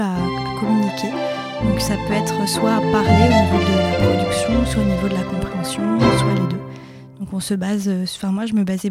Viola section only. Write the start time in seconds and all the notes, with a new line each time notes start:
0.64 C4 E4
1.13 C4 E4
2.11 C4 E4
2.58 C4 E4
3.54 D4 F4
4.02 D4 F4
5.02 G3
5.52 C4
5.78 E4
6.02 G3 E4